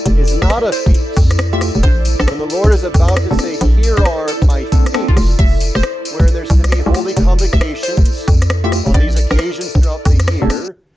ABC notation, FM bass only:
X:1
M:4/4
L:1/16
Q:"Swing 16ths" 1/4=135
K:F
V:1 name="FM bass" clef=bass
F,,,3 F,,, z3 F,,, z2 F,,4- F,, F,,, | B,,,3 B,,, z3 B,,, z2 F,,3 F,,, z2 | B,,,3 B,,, z3 B,,, z6 F,,,2 | F,,,3 F,,, z3 F,,, z2 C,,3 C,, z2 |
F,,,3 F,,, z3 F,,, z2 F,,4- F,, F,,, | B,,,3 B,,, z3 B,,, z2 F,,3 F,,, z2 |]